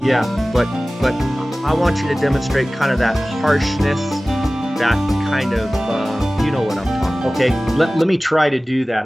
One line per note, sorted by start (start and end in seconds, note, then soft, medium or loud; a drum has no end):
0.00 0.46 A#2 loud
0.00 0.52 A#2 medium
0.00 0.18 F3 medium
0.00 0.18 A#3 medium
0.00 0.18 D4 medium
0.00 0.24 D4 loud
0.09 0.23 A#4 medium
0.09 0.23 D5 medium
0.09 0.23 F5 medium
0.21 0.54 F3 medium
0.21 0.36 G3 medium
0.21 0.66 A#3 medium
0.21 0.66 D4 medium
0.21 muted cavaquinho stroke soft
0.21 cross-stick medium
0.21 ride soft
0.37 0.52 A3 medium
0.37 kick medium
0.37 ride soft
0.55 0.97 A#2 loud
0.55 0.70 F3 medium
0.55 0.71 D4 medium
0.55 0.71 A#4 medium
0.55 0.71 D5 medium
0.55 0.72 F5 medium
0.55 kick medium
0.55 cross-stick medium
0.55 ride medium
0.71 1.15 F3 medium
0.71 1.15 A#3 medium
0.71 0.87 C4 medium
0.71 1.15 D4 medium
0.71 0.88 A#4 medium
0.71 0.88 D5 medium
0.71 0.88 F5 medium
0.87 1.03 D4 soft
0.87 1.03 A#4 soft
0.87 1.02 D5 soft
0.87 1.02 F5 soft
0.87 ride soft
1.00 1.16 A#2 medium
1.00 1.53 D4 medium
1.00 1.19 A#4 medium
1.00 1.19 D5 medium
1.00 1.18 F5 medium
1.00 kick medium
1.00 cross-stick medium
1.00 ride medium
1.19 1.82 C3 medium
1.19 1.61 C3 medium
1.19 1.51 G3 medium
1.19 1.51 A#3 medium
1.19 1.35 E4 medium
1.19 1.51 E4 medium
1.19 1.35 A#4 soft
1.19 1.36 C5 soft
1.19 1.36 E5 medium
1.19 kick medium
1.19 cross-stick medium
1.19 ride soft
1.37 1.53 A#4 medium
1.37 1.52 C5 medium
1.37 1.52 E5 medium
1.52 1.69 E4 loud
1.52 muted cavaquinho stroke soft
1.52 cross-stick medium
1.52 ride soft
1.66 1.81 C3 medium
1.66 1.95 G3 medium
1.66 1.96 A#3 medium
1.66 2.18 D4 loud
1.66 1.96 E4 medium
1.66 1.84 A#4 medium
1.66 1.84 C5 medium
1.66 1.83 E5 medium
1.66 kick medium
1.66 ride soft
1.85 2.26 G2 medium
1.85 2.47 G2 soft
1.85 2.01 E4 medium
1.85 2.01 A#4 medium
1.85 2.01 C5 medium
1.85 2.01 E5 medium
1.85 kick medium
1.85 cross-stick medium
1.85 ride medium
2.02 2.45 G3 medium
2.02 2.45 A#3 medium
2.02 2.46 E4 medium
2.02 2.33 A#4 medium
2.02 2.32 C5 medium
2.02 2.31 E5 medium
2.16 2.55 C4 medium
2.16 cross-stick medium
2.16 ride soft
2.30 2.46 C3 loud
2.30 2.49 A#4 medium
2.30 2.48 C5 medium
2.30 2.48 E5 medium
2.30 kick medium
2.30 ride soft
2.50 3.05 C3 loud
2.50 3.12 C3 medium
2.50 2.81 G3 medium
2.50 2.81 A#3 medium
2.50 2.65 E4 soft
2.50 2.81 E4 medium
2.50 2.65 A#4 soft
2.50 2.65 C5 medium
2.50 2.66 E5 medium
2.50 kick medium
2.50 cross-stick medium
2.50 ride soft
2.67 2.81 A#4 medium
2.67 2.80 C5 medium
2.67 2.81 E5 medium
2.81 2.99 G3 medium
2.81 muted cavaquinho stroke soft
2.81 cross-stick medium
2.81 ride soft
2.97 3.25 G3 medium
2.97 3.33 A3 medium
2.97 3.25 A#3 medium
2.97 3.26 E4 medium
2.97 kick medium
2.97 ride soft
3.15 3.76 G2 medium
3.15 3.44 A2 medium
3.15 3.30 E4 medium
3.15 3.30 A#4 medium
3.15 3.30 C5 medium
3.15 3.30 E5 medium
3.15 kick medium
3.15 cross-stick medium
3.15 ride soft
3.31 3.75 G3 medium
3.31 3.75 A#3 medium
3.31 3.64 C4 medium
3.31 3.75 E4 medium
3.31 3.46 A#4 medium
3.31 3.46 C5 medium
3.31 3.46 E5 medium
3.46 3.76 G2 medium
3.46 3.61 E4 soft
3.46 3.62 A#4 soft
3.46 3.62 C5 medium
3.46 3.61 E5 medium
3.46 ride soft
3.62 3.79 D4 medium
3.62 3.78 A#4 medium
3.62 3.78 C5 medium
3.62 3.78 E5 medium
3.62 kick medium
3.62 cross-stick medium
3.62 ride soft
3.79 4.21 G2 loud
3.79 4.41 G2 medium
3.79 4.23 G3 medium
3.79 4.23 B3 soft
3.79 3.95 D4 medium
3.79 4.23 D4 medium
3.79 4.10 E4 loud
3.79 3.95 G4 medium
3.79 3.95 B4 medium
3.79 3.96 D5 medium
3.79 kick medium
3.79 cross-stick medium
3.79 ride soft
3.97 4.12 G4 medium
3.97 4.11 B4 medium
3.97 4.11 D5 medium
4.11 4.18 D4 medium
4.11 muted cavaquinho stroke soft
4.11 cross-stick medium
4.11 ride soft
4.25 4.40 G2 medium
4.25 4.54 G3 medium
4.25 4.55 B3 medium
4.25 4.78 C4 loud
4.25 4.55 D4 medium
4.25 4.43 B4 medium
4.25 4.43 D5 medium
4.25 kick medium
4.25 ride soft
4.30 4.44 G4 medium
4.44 4.85 D3 medium
4.44 5.06 D3 soft
4.44 4.60 D4 medium
4.44 4.60 G4 medium
4.44 4.60 B4 medium
4.44 4.61 D5 medium
4.44 kick medium
4.44 cross-stick medium
4.44 ride soft
4.62 4.88 G3 medium
4.62 4.88 B3 medium
4.62 4.89 D4 medium
4.62 4.92 G4 medium
4.62 4.92 B4 medium
4.62 4.91 D5 medium
4.76 4.94 E4 loud
4.76 cross-stick medium
4.76 ride soft
4.89 5.05 G2 loud
4.89 5.04 G3 medium
4.89 5.04 B3 medium
4.89 5.41 D4 loud
4.89 5.04 D4 medium
4.89 5.08 G4 medium
4.89 5.08 B4 medium
4.89 5.07 D5 medium
4.89 kick medium
4.89 ride soft
5.08 5.64 G2 loud
5.08 5.71 G2 medium
5.08 5.52 G3 medium
5.08 5.52 B3 medium
5.08 5.53 D4 medium
5.08 5.25 D4 medium
5.08 5.25 G4 medium
5.08 5.25 B4 soft
5.08 5.25 D5 soft
5.08 kick medium
5.08 cross-stick medium
5.08 ride soft
5.26 5.41 G4 medium
5.26 5.41 B4 medium
5.26 5.41 D5 medium
5.40 5.59 G3 medium
5.40 muted cavaquinho stroke soft
5.40 cross-stick medium
5.40 ride soft
5.55 5.84 G3 medium
5.55 5.93 A3 medium
5.55 5.84 B3 medium
5.55 5.84 D4 medium
5.55 kick medium
5.55 ride soft
5.73 6.35 D3 medium
5.73 6.15 G3 medium
5.73 5.89 D4 medium
5.73 5.89 G4 medium
5.73 5.89 B4 medium
5.73 5.89 D5 medium
5.73 kick medium
5.73 cross-stick medium
5.73 ride medium
5.90 6.33 G3 medium
5.90 6.20 C4 medium
5.90 6.33 D4 medium
5.90 6.05 G4 medium
5.90 6.05 B4 medium
5.90 6.05 D5 medium
6.05 6.21 D4 soft
6.05 6.21 G4 soft
6.05 6.21 B4 soft
6.05 6.20 D5 soft
6.05 ride soft
6.18 6.34 G2 medium
6.18 6.37 D4 medium
6.18 6.37 B4 medium
6.18 6.36 D5 medium
6.18 kick medium
6.18 cross-stick medium
6.18 ride medium
6.23 6.37 G4 medium
6.37 6.99 A#2 medium
6.37 6.79 A#2 loud
6.37 6.49 G3 medium
6.37 6.49 D4 medium
6.37 6.53 D4 medium
6.37 6.53 E4 medium
6.37 6.49 F4 medium
6.37 6.54 A#4 medium
6.37 6.54 D5 soft
6.37 6.54 G5 medium
6.37 kick medium
6.37 cross-stick medium
6.37 ride soft
6.54 6.97 G3 medium
6.54 6.98 D4 medium
6.54 6.98 F4 medium
6.54 6.70 A#4 soft
6.54 6.70 D5 medium
6.54 6.70 G5 medium
6.70 6.78 D4 medium
6.70 muted cavaquinho stroke soft
6.70 cross-stick medium
6.70 ride medium
6.83 6.99 A#2 medium
6.83 7.32 C4 medium
6.83 7.02 A#4 medium
6.83 7.01 D5 medium
6.83 7.01 G5 medium
6.83 kick medium
6.83 ride soft
7.02 7.44 F2 medium
7.02 7.64 F3 medium
7.02 7.46 G3 soft
7.02 7.46 D4 medium
7.02 7.18 D4 medium
7.02 7.47 F4 medium
7.02 7.19 A#4 medium
7.02 7.19 D5 medium
7.02 7.19 G5 medium
7.02 kick medium
7.02 cross-stick medium
7.02 ride soft
7.21 7.50 A#4 medium
7.21 7.50 D5 medium
7.21 7.49 G5 medium
7.34 7.43 D4 medium
7.34 cross-stick medium
7.34 ride medium
7.48 7.63 A#2 loud
7.48 7.77 G3 medium
7.48 7.78 D4 medium
7.48 7.96 E4 medium
7.48 7.78 F4 medium
7.48 7.66 A#4 medium
7.48 7.66 D5 medium
7.48 7.66 G5 medium
7.48 kick medium
7.48 ride medium
7.67 8.02 A#2 medium
7.67 8.02 A#2 loud
7.67 7.83 D4 medium
7.67 7.83 A#4 medium
7.67 7.84 D5 medium
7.67 7.84 G5 medium
7.67 kick medium
7.67 cross-stick medium
7.67 ride soft
7.84 8.02 G3 medium
7.84 8.02 D4 medium
7.84 8.02 F4 medium
7.84 7.99 A#4 soft
7.84 8.00 D5 medium
7.84 7.99 G5 medium
7.99 cross-stick medium
7.99 ride soft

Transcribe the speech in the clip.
Yeah but I want you to demonstrate kind of that harshness, that kind of, um, you know what I'm talking okay. about. Okay, let, let me try to do that.